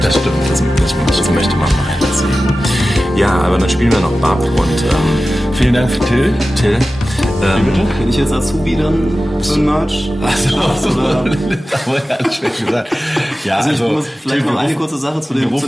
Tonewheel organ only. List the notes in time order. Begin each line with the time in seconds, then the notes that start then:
Already playing: F3 A3 C4 C5 F5 A5
0.15 F3 A#3 D4
1.08 G3 A3 D4 G5 A5 C6
2.02 G3 A3 D4 E4 A5 D6 F6
2.65 F4
2.96 F3 A3 C4 F4 A4
3.92 F3 A#3 D4 F4 G4 A#4
4.92 G3 A3 C4 D4 A4
6.39 G3 A3 D4
7.23 G3 D4 F4 A4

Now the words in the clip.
Das stimmt. Das, das, das möchte man meinen, deswegen. Ja, aber dann spielen wir noch Bab und ähm, Vielen Dank, Till. Till. Ähm, bitte? Bin ich jetzt Azubi dann für ein Merch? Also, Oder? das wurde ganz schlecht gesagt. Ja, Also, ich muss Till, vielleicht noch eine rufen- kurze Sache zu dem, zu rufen